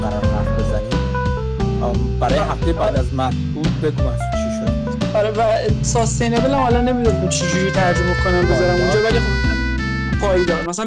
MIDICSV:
0, 0, Header, 1, 6, 480
1, 0, Start_track
1, 0, Key_signature, 0, "minor"
1, 0, Tempo, 681818
1, 163, Time_signature, 4, 2, 24, 8
1, 7505, End_track
2, 0, Start_track
2, 0, Title_t, "Muted trumpet"
2, 0, Program_c, 0, 59
2, 5230, Note_on_c, 0, 72, 92
2, 5469, Note_on_c, 0, 69, 102
2, 5480, Note_off_c, 0, 72, 0
2, 5937, Note_on_c, 0, 72, 107
2, 5947, Note_off_c, 0, 69, 0
2, 6423, Note_on_c, 0, 71, 100
2, 6433, Note_off_c, 0, 72, 0
2, 6886, Note_off_c, 0, 71, 0
2, 6890, Note_on_c, 0, 69, 88
2, 7134, Note_on_c, 0, 67, 78
2, 7145, Note_off_c, 0, 69, 0
2, 7278, Note_on_c, 0, 71, 91
2, 7288, Note_off_c, 0, 67, 0
2, 7368, Note_off_c, 0, 71, 0
2, 7372, Note_on_c, 0, 69, 85
2, 7505, Note_off_c, 0, 69, 0
2, 7505, End_track
3, 0, Start_track
3, 0, Title_t, "Tine electric piano"
3, 0, Program_c, 1, 4
3, 0, Note_on_c, 1, 48, 57
3, 0, Note_on_c, 1, 55, 55
3, 0, Note_on_c, 1, 59, 64
3, 0, Note_on_c, 1, 71, 90
3, 136, Note_off_c, 1, 48, 0
3, 137, Note_off_c, 1, 55, 0
3, 140, Note_off_c, 1, 59, 0
3, 153, Note_on_c, 1, 48, 54
3, 160, Note_on_c, 1, 52, 53
3, 160, Note_on_c, 1, 57, 68
3, 160, Note_on_c, 1, 72, 109
3, 171, Note_off_c, 1, 71, 0
3, 310, Note_off_c, 1, 72, 0
3, 328, Note_on_c, 1, 73, 99
3, 487, Note_on_c, 1, 72, 90
3, 490, Note_off_c, 1, 73, 0
3, 497, Note_off_c, 1, 48, 0
3, 500, Note_off_c, 1, 52, 0
3, 500, Note_off_c, 1, 57, 0
3, 648, Note_on_c, 1, 71, 91
3, 650, Note_off_c, 1, 72, 0
3, 798, Note_off_c, 1, 71, 0
3, 806, Note_on_c, 1, 71, 97
3, 965, Note_on_c, 1, 69, 86
3, 970, Note_off_c, 1, 71, 0
3, 1113, Note_off_c, 1, 69, 0
3, 1113, Note_on_c, 1, 51, 55
3, 1120, Note_on_c, 1, 55, 54
3, 1125, Note_on_c, 1, 57, 66
3, 1125, Note_on_c, 1, 67, 87
3, 1457, Note_off_c, 1, 51, 0
3, 1461, Note_off_c, 1, 55, 0
3, 1463, Note_off_c, 1, 57, 0
3, 1847, Note_on_c, 1, 71, 75
3, 1866, Note_off_c, 1, 67, 0
3, 2069, Note_off_c, 1, 71, 0
3, 2318, Note_on_c, 1, 50, 59
3, 2322, Note_on_c, 1, 55, 53
3, 2330, Note_on_c, 1, 59, 61
3, 2659, Note_off_c, 1, 50, 0
3, 2661, Note_off_c, 1, 55, 0
3, 2665, Note_off_c, 1, 59, 0
3, 2812, Note_on_c, 1, 74, 99
3, 2943, Note_off_c, 1, 74, 0
3, 2960, Note_on_c, 1, 77, 106
3, 3043, Note_off_c, 1, 77, 0
3, 3051, Note_on_c, 1, 76, 103
3, 3278, Note_on_c, 1, 50, 47
3, 3281, Note_on_c, 1, 55, 49
3, 3285, Note_on_c, 1, 59, 55
3, 3289, Note_on_c, 1, 74, 90
3, 3294, Note_off_c, 1, 76, 0
3, 3422, Note_off_c, 1, 74, 0
3, 3428, Note_on_c, 1, 71, 85
3, 3471, Note_off_c, 1, 71, 0
3, 3497, Note_off_c, 1, 50, 0
3, 3498, Note_off_c, 1, 55, 0
3, 3500, Note_off_c, 1, 59, 0
3, 3527, Note_on_c, 1, 74, 90
3, 4003, Note_on_c, 1, 50, 60
3, 4007, Note_on_c, 1, 57, 57
3, 4013, Note_on_c, 1, 49, 70
3, 4217, Note_off_c, 1, 74, 0
3, 4490, Note_on_c, 1, 76, 98
3, 4632, Note_on_c, 1, 81, 110
3, 4637, Note_off_c, 1, 76, 0
3, 4674, Note_off_c, 1, 81, 0
3, 4735, Note_on_c, 1, 78, 110
3, 4935, Note_off_c, 1, 50, 0
3, 4937, Note_off_c, 1, 57, 0
3, 4940, Note_off_c, 1, 49, 0
3, 4953, Note_off_c, 1, 78, 0
3, 4976, Note_on_c, 1, 50, 62
3, 4979, Note_on_c, 1, 60, 67
3, 4980, Note_on_c, 1, 52, 59
3, 4980, Note_on_c, 1, 76, 99
3, 5119, Note_on_c, 1, 74, 90
3, 5122, Note_off_c, 1, 76, 0
3, 5202, Note_off_c, 1, 74, 0
3, 5217, Note_on_c, 1, 72, 93
3, 5457, Note_off_c, 1, 72, 0
3, 5462, Note_on_c, 1, 74, 101
3, 5600, Note_on_c, 1, 71, 70
3, 5602, Note_off_c, 1, 74, 0
3, 5661, Note_off_c, 1, 50, 0
3, 5663, Note_off_c, 1, 52, 0
3, 5663, Note_off_c, 1, 60, 0
3, 5906, Note_off_c, 1, 71, 0
3, 5924, Note_on_c, 1, 48, 71
3, 5928, Note_on_c, 1, 57, 66
3, 5936, Note_on_c, 1, 47, 71
3, 5937, Note_on_c, 1, 67, 86
3, 6315, Note_off_c, 1, 48, 0
3, 6317, Note_off_c, 1, 57, 0
3, 6321, Note_off_c, 1, 47, 0
3, 6321, Note_off_c, 1, 67, 0
3, 6400, Note_on_c, 1, 48, 64
3, 6408, Note_on_c, 1, 57, 67
3, 6413, Note_on_c, 1, 59, 61
3, 6419, Note_on_c, 1, 67, 76
3, 6597, Note_off_c, 1, 48, 0
3, 6601, Note_off_c, 1, 57, 0
3, 6604, Note_off_c, 1, 59, 0
3, 6607, Note_off_c, 1, 67, 0
3, 6643, Note_on_c, 1, 60, 75
3, 6648, Note_on_c, 1, 57, 63
3, 6653, Note_on_c, 1, 59, 72
3, 6661, Note_on_c, 1, 64, 80
3, 7381, Note_off_c, 1, 60, 0
3, 7383, Note_off_c, 1, 57, 0
3, 7386, Note_off_c, 1, 59, 0
3, 7390, Note_off_c, 1, 64, 0
3, 7505, End_track
4, 0, Start_track
4, 0, Title_t, "Upright bass"
4, 0, Program_c, 2, 32
4, 0, Note_on_c, 2, 29, 91
4, 140, Note_off_c, 2, 29, 0
4, 168, Note_on_c, 2, 30, 99
4, 532, Note_off_c, 2, 30, 0
4, 645, Note_on_c, 2, 36, 84
4, 1100, Note_off_c, 2, 36, 0
4, 1127, Note_on_c, 2, 35, 112
4, 1581, Note_off_c, 2, 35, 0
4, 1604, Note_on_c, 2, 33, 94
4, 2060, Note_off_c, 2, 33, 0
4, 2086, Note_on_c, 2, 40, 103
4, 2451, Note_off_c, 2, 40, 0
4, 2567, Note_on_c, 2, 35, 89
4, 3021, Note_off_c, 2, 35, 0
4, 3049, Note_on_c, 2, 38, 99
4, 3502, Note_off_c, 2, 38, 0
4, 3525, Note_on_c, 2, 34, 92
4, 3980, Note_off_c, 2, 34, 0
4, 4004, Note_on_c, 2, 35, 98
4, 4370, Note_off_c, 2, 35, 0
4, 4485, Note_on_c, 2, 30, 89
4, 4940, Note_off_c, 2, 30, 0
4, 4967, Note_on_c, 2, 40, 110
4, 5421, Note_off_c, 2, 40, 0
4, 5451, Note_on_c, 2, 35, 95
4, 5903, Note_off_c, 2, 35, 0
4, 5927, Note_on_c, 2, 33, 87
4, 6292, Note_off_c, 2, 33, 0
4, 6411, Note_on_c, 2, 35, 85
4, 6863, Note_off_c, 2, 35, 0
4, 6887, Note_on_c, 2, 36, 85
4, 7368, Note_off_c, 2, 36, 0
4, 7368, Note_on_c, 2, 29, 96
4, 7505, Note_off_c, 2, 29, 0
4, 7505, End_track
5, 0, Start_track
5, 0, Title_t, "Muted upright bass strokes"
5, 550, Note_on_c, 9, 29, 48
5, 621, Note_off_c, 9, 29, 0
5, 2472, Note_on_c, 9, 29, 45
5, 2542, Note_off_c, 9, 29, 0
5, 4385, Note_on_c, 9, 29, 50
5, 4455, Note_off_c, 9, 29, 0
5, 6318, Note_on_c, 9, 29, 43
5, 6389, Note_off_c, 9, 29, 0
5, 7505, End_track
6, 0, Start_track
6, 0, Title_t, "Drums"
6, 76, Note_on_c, 9, 51, 44
6, 146, Note_off_c, 9, 51, 0
6, 166, Note_on_c, 9, 36, 97
6, 167, Note_on_c, 9, 51, 69
6, 237, Note_off_c, 9, 36, 0
6, 238, Note_off_c, 9, 51, 0
6, 416, Note_on_c, 9, 51, 58
6, 486, Note_off_c, 9, 51, 0
6, 641, Note_on_c, 9, 44, 56
6, 641, Note_on_c, 9, 51, 80
6, 650, Note_on_c, 9, 38, 123
6, 712, Note_off_c, 9, 44, 0
6, 712, Note_off_c, 9, 51, 0
6, 720, Note_off_c, 9, 38, 0
6, 884, Note_on_c, 9, 51, 61
6, 885, Note_on_c, 9, 36, 102
6, 954, Note_off_c, 9, 51, 0
6, 955, Note_off_c, 9, 36, 0
6, 1125, Note_on_c, 9, 51, 64
6, 1196, Note_off_c, 9, 51, 0
6, 1368, Note_on_c, 9, 36, 92
6, 1369, Note_on_c, 9, 51, 64
6, 1439, Note_off_c, 9, 36, 0
6, 1439, Note_off_c, 9, 51, 0
6, 1611, Note_on_c, 9, 44, 61
6, 1611, Note_on_c, 9, 51, 87
6, 1618, Note_on_c, 9, 38, 122
6, 1681, Note_off_c, 9, 44, 0
6, 1681, Note_off_c, 9, 51, 0
6, 1688, Note_off_c, 9, 38, 0
6, 1844, Note_on_c, 9, 36, 97
6, 1847, Note_on_c, 9, 51, 52
6, 1854, Note_on_c, 9, 38, 38
6, 1914, Note_off_c, 9, 36, 0
6, 1917, Note_off_c, 9, 51, 0
6, 1924, Note_off_c, 9, 38, 0
6, 1995, Note_on_c, 9, 51, 48
6, 2066, Note_off_c, 9, 51, 0
6, 2085, Note_on_c, 9, 36, 102
6, 2085, Note_on_c, 9, 51, 73
6, 2156, Note_off_c, 9, 36, 0
6, 2156, Note_off_c, 9, 51, 0
6, 2333, Note_on_c, 9, 51, 61
6, 2403, Note_off_c, 9, 51, 0
6, 2561, Note_on_c, 9, 44, 54
6, 2561, Note_on_c, 9, 51, 80
6, 2569, Note_on_c, 9, 38, 127
6, 2631, Note_off_c, 9, 44, 0
6, 2631, Note_off_c, 9, 51, 0
6, 2640, Note_off_c, 9, 38, 0
6, 2802, Note_on_c, 9, 51, 56
6, 2803, Note_on_c, 9, 36, 103
6, 2872, Note_off_c, 9, 51, 0
6, 2874, Note_off_c, 9, 36, 0
6, 3043, Note_on_c, 9, 51, 61
6, 3113, Note_off_c, 9, 51, 0
6, 3287, Note_on_c, 9, 36, 92
6, 3289, Note_on_c, 9, 51, 63
6, 3357, Note_off_c, 9, 36, 0
6, 3359, Note_off_c, 9, 51, 0
6, 3526, Note_on_c, 9, 44, 66
6, 3526, Note_on_c, 9, 51, 93
6, 3533, Note_on_c, 9, 38, 117
6, 3596, Note_off_c, 9, 44, 0
6, 3596, Note_off_c, 9, 51, 0
6, 3603, Note_off_c, 9, 38, 0
6, 3764, Note_on_c, 9, 51, 60
6, 3771, Note_on_c, 9, 38, 42
6, 3835, Note_off_c, 9, 51, 0
6, 3842, Note_off_c, 9, 38, 0
6, 3912, Note_on_c, 9, 51, 48
6, 3983, Note_off_c, 9, 51, 0
6, 4003, Note_on_c, 9, 36, 100
6, 4003, Note_on_c, 9, 51, 67
6, 4073, Note_off_c, 9, 36, 0
6, 4073, Note_off_c, 9, 51, 0
6, 4249, Note_on_c, 9, 51, 66
6, 4320, Note_off_c, 9, 51, 0
6, 4389, Note_on_c, 9, 51, 49
6, 4459, Note_off_c, 9, 51, 0
6, 4477, Note_on_c, 9, 44, 57
6, 4477, Note_on_c, 9, 51, 83
6, 4485, Note_on_c, 9, 38, 122
6, 4547, Note_off_c, 9, 44, 0
6, 4547, Note_off_c, 9, 51, 0
6, 4556, Note_off_c, 9, 38, 0
6, 4719, Note_on_c, 9, 51, 60
6, 4722, Note_on_c, 9, 36, 108
6, 4789, Note_off_c, 9, 51, 0
6, 4793, Note_off_c, 9, 36, 0
6, 4961, Note_on_c, 9, 51, 69
6, 4971, Note_on_c, 9, 38, 54
6, 5031, Note_off_c, 9, 51, 0
6, 5041, Note_off_c, 9, 38, 0
6, 5210, Note_on_c, 9, 51, 66
6, 5281, Note_off_c, 9, 51, 0
6, 5295, Note_on_c, 9, 38, 83
6, 5346, Note_on_c, 9, 51, 48
6, 5365, Note_off_c, 9, 38, 0
6, 5416, Note_off_c, 9, 51, 0
6, 5449, Note_on_c, 9, 44, 65
6, 5449, Note_on_c, 9, 51, 85
6, 5453, Note_on_c, 9, 38, 84
6, 5520, Note_off_c, 9, 44, 0
6, 5520, Note_off_c, 9, 51, 0
6, 5524, Note_off_c, 9, 38, 0
6, 5605, Note_on_c, 9, 43, 106
6, 5675, Note_off_c, 9, 43, 0
6, 5686, Note_on_c, 9, 51, 54
6, 5756, Note_off_c, 9, 51, 0
6, 5763, Note_on_c, 9, 43, 100
6, 5833, Note_off_c, 9, 43, 0
6, 5837, Note_on_c, 9, 51, 45
6, 5907, Note_off_c, 9, 51, 0
6, 5927, Note_on_c, 9, 36, 89
6, 5929, Note_on_c, 9, 51, 67
6, 5997, Note_off_c, 9, 36, 0
6, 5999, Note_off_c, 9, 51, 0
6, 6176, Note_on_c, 9, 51, 58
6, 6247, Note_off_c, 9, 51, 0
6, 6402, Note_on_c, 9, 44, 52
6, 6402, Note_on_c, 9, 51, 76
6, 6411, Note_on_c, 9, 38, 113
6, 6473, Note_off_c, 9, 44, 0
6, 6473, Note_off_c, 9, 51, 0
6, 6481, Note_off_c, 9, 38, 0
6, 6645, Note_on_c, 9, 36, 101
6, 6645, Note_on_c, 9, 51, 54
6, 6716, Note_off_c, 9, 36, 0
6, 6716, Note_off_c, 9, 51, 0
6, 6884, Note_on_c, 9, 51, 62
6, 6955, Note_off_c, 9, 51, 0
6, 7129, Note_on_c, 9, 36, 89
6, 7130, Note_on_c, 9, 51, 59
6, 7199, Note_off_c, 9, 36, 0
6, 7200, Note_off_c, 9, 51, 0
6, 7372, Note_on_c, 9, 44, 56
6, 7372, Note_on_c, 9, 51, 79
6, 7379, Note_on_c, 9, 38, 107
6, 7443, Note_off_c, 9, 44, 0
6, 7443, Note_off_c, 9, 51, 0
6, 7449, Note_off_c, 9, 38, 0
6, 7505, End_track
0, 0, End_of_file